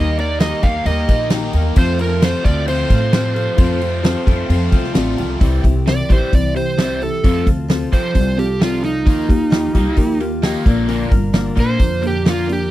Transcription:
Already playing: D#2 D#3 G3 A#3 D#4 G4 A#4 D#5
0.18 A#3 D#4 A#4 D5, crash
0.39 D#3 G3 A#3 D#4 G4 A#4 D#5, snare, crash
0.62 D#2 A#3 D#4 G4 A#4 F5, kick, crash
0.85 D#2 D#3 G3 A#3 D#4 G4 A#4 D#5, crash
0.89 D6
1.08 A#1 A#3 D#4 A#4, kick, crash
1.30 D#3 G3 A#3 D#4 G4 A#4, snare, crash
1.34 D#5
1.53 D#2 A#3 D#4 G4 A#4, crash
1.76 F2 C3 F3 A3 C4 F4 A4 C5, kick, crash
1.99 C4 F4 A4 A#4, crash
2.21 F3 A3 C4 F4 A4 C5, snare, crash
2.44 D2 F3 A3 C4 F4 A4 D5, kick, crash
2.67 F3 A3 C4 F4 A4 C5, crash
2.90 A2 C4 F4 A4, kick, crash
3.11 F2 C3 F3 A3 C4 F4 A4 C5, snare, crash
3.34 F3 A3 C4 F4 A4, crash
3.57 F2 C3 F3 A3 C4 F4 A4 C5, kick, crash
3.80 C4 F4 A4, crash
4.02 F3 A3 C4 F4 A4 C5, snare, crash
4.26 F2 F3 A3 C4 F4 A4, kick, crash
4.48 F2 F3 A3 C4 F4 A4 C5, crash
4.71 C2 C4 F4 A4, kick, crash
4.84 snare
4.94 A1 F2 C3 F3 A3 C4 F4 A4 D5, snare, crash
5.17 C2 F3 A3 C4 F4 A4, crash
5.40 C2 C3 E3 G3 C4 E4 G4 C5, kick, open hi-hat
5.63 C2 C3 E3 C4 E4 G4, kick, open hi-hat
5.85 C3 E3 G3 C4 E4 G4 A#4 D5, snare, open hi-hat
6.09 A1 C3 E3 G3 C4 E4 G4 C5, kick, open hi-hat
6.31 C2 C3 E3 G3 C4 E4 G4 C5 D5, kick, open hi-hat
6.55 C3 E3 C4 E4 G4 C5, open hi-hat
6.77 C3 E3 G3 C4 E4 G4 C5, snare, open hi-hat
7.01 C3 E3 C4 E4 G4 A4, open hi-hat
7.23 F2 C3 F3 C4 F4 A4 C5, kick, open hi-hat
7.46 D2 F2 C3 C4 F4 A4, kick, open hi-hat
7.68 F2 C3 F3 C4 F4 A4 C5, snare, open hi-hat
7.90 F2 C3 F3 C4 F4 A4 C5, kick, open hi-hat
8.14 C2 F2 C3 F3 C4 F4 A4, kick, open hi-hat
8.18 D5
8.37 F2 C3 C4 F4 G4 A4, open hi-hat
8.60 F2 C3 F3 C4 F4 A4 D5, snare, open hi-hat
8.83 F2 C3 C4 D#4 F4 A4, open hi-hat
9.05 D#2 D#3 F3 A#3 D#4 F4 G4 D#5, kick, open hi-hat
9.28 D#2 D#3 A#3 F4 G4, kick, open hi-hat
9.50 D#3 F3 A#3 F4 G4, snare, open hi-hat
9.55 D#5
9.74 C2 D#3 A#3 D#4 F4 G4, kick, open hi-hat
9.95 D#2 D#3 F3 A#3 F4 G4 A#4, kick, open hi-hat
10.19 D#3 A#3 F4 G4, open hi-hat
10.41 D#3 F3 A#3 D#4 F4 G4 D#5, snare, open hi-hat
10.65 A#1 A#2 D3 F3 A#3 D4 F4 A#4 D5, kick, open hi-hat
10.88 A#2 D3 F3 A#3 D4 A#4, open hi-hat
11.10 G1 A#2 D3 F3 A#3 D4 A#4, kick, open hi-hat
11.33 A#2 D3 F3 A#3 D4 F4 A#4 D5, snare, open hi-hat
11.56 A#2 D3 F3 A#3 D4 A#4, kick, open hi-hat
11.60 C5
11.78 F2 A#2 D3 F3 A#3 D4 A#4, kick, open hi-hat
11.82 F4 A#4 C5
12.01 A#2 D3 F3 A#3 D4 A#4, open hi-hat
12.07 G4
12.25 A#2 D3 F3 A#3 D4 F4 A#4 D5, snare, open hi-hat
12.30 F4
12.48 A#2 D3 F3 A#3 D4 A#4, open hi-hat
12.52 G4

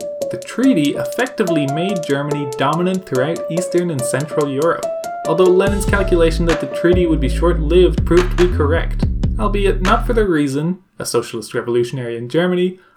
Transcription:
0.00 D5, closed hi-hat
0.21 C#5, closed hi-hat
0.42 closed hi-hat
0.64 D5, closed hi-hat
0.85 closed hi-hat
0.95 D5
1.05 closed hi-hat
1.12 closed hi-hat
1.19 closed hi-hat
1.27 closed hi-hat
1.47 E5, closed hi-hat
1.68 F5, closed hi-hat
1.89 D5, closed hi-hat
1.96 closed hi-hat
2.03 closed hi-hat
2.10 closed hi-hat
2.31 A4, closed hi-hat
2.53 closed hi-hat
2.63 E5
2.73 closed hi-hat
2.94 closed hi-hat
3.15 D5, closed hi-hat
3.36 D5, closed hi-hat
3.57 C#5, closed hi-hat
3.78 closed hi-hat
3.99 D5, closed hi-hat
4.20 closed hi-hat
4.31 D5
4.41 closed hi-hat
4.62 closed hi-hat
4.83 E5, closed hi-hat
5.04 F5, closed hi-hat
5.25 D5, closed hi-hat
5.46 A4, closed hi-hat
5.67 D1 A4, kick, crash
5.88 D1, kick
5.98 E5
6.30 A1
6.40 D1
6.51 D5, clap
6.71 D5
6.92 A1 C#5, kick
7.98 D1, kick
8.19 clap
8.40 clap
8.50 F2
8.76 D1
9.03 D1, kick
9.23 D1, kick
9.76 E1
9.86 clap

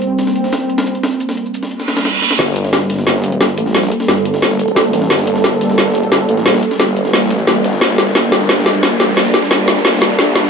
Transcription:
Already playing: G3 A#3 C4
0.02 closed hi-hat
0.19 snare, closed hi-hat, shaker
0.27 snare
0.36 closed hi-hat
0.44 snare, shaker
0.53 snare, closed hi-hat, shaker
0.70 closed hi-hat
0.78 snare, closed hi-hat
0.86 shaker
0.95 closed hi-hat
1.03 snare, closed hi-hat
1.12 shaker
1.20 closed hi-hat, shaker
1.29 snare
1.37 closed hi-hat
1.46 shaker
1.54 closed hi-hat, shaker
1.63 snare
1.71 closed hi-hat, reverse cymbal
1.80 snare, shaker
1.88 snare, closed hi-hat, shaker
1.97 snare, closed hi-hat
2.05 snare, closed hi-hat
2.22 snare, closed hi-hat, shaker
2.31 snare, closed hi-hat
2.39 G1 G3 A#3 A4, snare, closed hi-hat, riser
2.47 snare, closed hi-hat
2.56 closed hi-hat
2.64 snare, closed hi-hat
2.73 G1, snare, closed hi-hat
2.90 snare, closed hi-hat
2.98 snare
3.07 G1, snare, closed hi-hat
3.15 snare
3.24 closed hi-hat
3.32 closed hi-hat
3.41 G1, snare, closed hi-hat
3.58 A1, closed hi-hat
3.66 snare
3.75 A#1, snare, closed hi-hat
3.83 snare, closed hi-hat
3.92 closed hi-hat
4.00 snare, closed hi-hat
4.08 G1, snare, closed hi-hat
4.25 closed hi-hat
4.34 snare
4.42 G1, snare, closed hi-hat
4.51 snare
4.59 closed hi-hat
4.68 closed hi-hat
4.76 D2, snare, closed hi-hat
4.85 closed hi-hat
4.93 A1, snare, closed hi-hat
5.02 snare
5.10 G1, snare, closed hi-hat
5.19 snare, closed hi-hat
5.27 closed hi-hat
5.36 snare, closed hi-hat
5.44 G1, snare, closed hi-hat
5.61 snare, closed hi-hat
5.70 snare
5.78 G1, snare, closed hi-hat
5.86 snare
5.95 closed hi-hat
6.03 closed hi-hat
6.12 G1, snare, closed hi-hat
6.29 A1, closed hi-hat
6.37 snare
6.46 A#1, snare, closed hi-hat
6.54 snare, closed hi-hat
6.63 closed hi-hat
6.71 snare, closed hi-hat
6.80 G1, snare, closed hi-hat
6.97 closed hi-hat
7.05 snare
7.13 A1, snare, closed hi-hat
7.22 snare
7.30 closed hi-hat
7.39 closed hi-hat
7.47 snare, closed hi-hat
7.56 closed hi-hat
7.64 G1, snare, closed hi-hat
7.73 snare
7.81 G1 D4, snare, closed hi-hat
7.90 snare, closed hi-hat
7.98 snare, closed hi-hat
8.07 snare, closed hi-hat
8.15 G1, snare, closed hi-hat
8.32 snare, closed hi-hat
8.41 snare
8.49 G1, snare, closed hi-hat
8.58 snare
8.66 snare, closed hi-hat
8.75 closed hi-hat
8.83 G1, snare, closed hi-hat
9.00 A1, snare, closed hi-hat
9.09 snare
9.17 A#1, snare, closed hi-hat
9.25 snare, closed hi-hat
9.34 snare, closed hi-hat
9.42 snare, closed hi-hat
9.51 G1, snare, closed hi-hat
9.68 snare, closed hi-hat
9.76 snare
9.85 G1, snare, closed hi-hat
9.93 snare
10.02 snare, closed hi-hat
10.10 closed hi-hat
10.19 D2, snare, closed hi-hat
10.27 closed hi-hat
10.36 A1, snare, closed hi-hat
10.44 snare

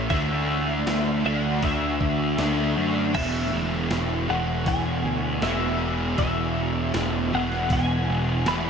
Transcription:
Already playing: E3
0.09 D2 D3 A3 D4 E5, kick, open hi-hat
0.87 D2, snare, open hi-hat
1.24 D2 D3 A3 D4 F#5
1.63 D2 E5, kick, open hi-hat
2.01 D2, kick
2.38 D2 D3 A3 D4, snare, open hi-hat
2.77 F#2
3.14 E1 E2 B2 E3 E5, kick, crash
3.53 E1
3.91 E1, snare, open hi-hat
4.29 E1 E2 B2 E3 F#5
4.66 E1 G#5, kick, open hi-hat
5.05 D2
5.42 E1 E2 B2 E3 E5, snare, open hi-hat
6.17 E1 E2 B2 E3 E5, kick, open hi-hat
6.94 E1, snare, open hi-hat
7.32 E1 E2 B2 E3 F#5
7.52 snare
7.70 E1 G#5, kick, open hi-hat
8.09 E1
8.46 E1 E2 B2 E3 B5, snare, open hi-hat

